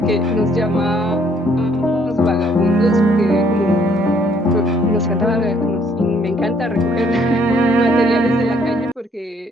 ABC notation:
X:1
M:6/8
L:1/8
Q:3/8=54
K:Fdor
V:1 name="Upright piano"
[F,,E] C, C E C, E | F,, F, B, D F, D | F,, F, B, D F, D | F,, C, C E C, E |]
V:2 name="Cello" clef=bass
F,4- F, z | z A,2 G,3 | F,3 z3 | B,6 |]